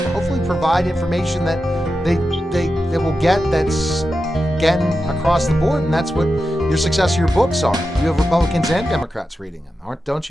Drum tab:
HH |--------|--------|--------|--------|
SD |--------|--------|--------|--------|
BD |--------|--------|--------|--------|

HH |xxxxxxxo|
SD |--o---o-|
BD |o--ooo--|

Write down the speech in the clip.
hopefully provide information that they they they will get that's getting across the board and that's what your success of your books are you have republicans and democrats reading them aren't don't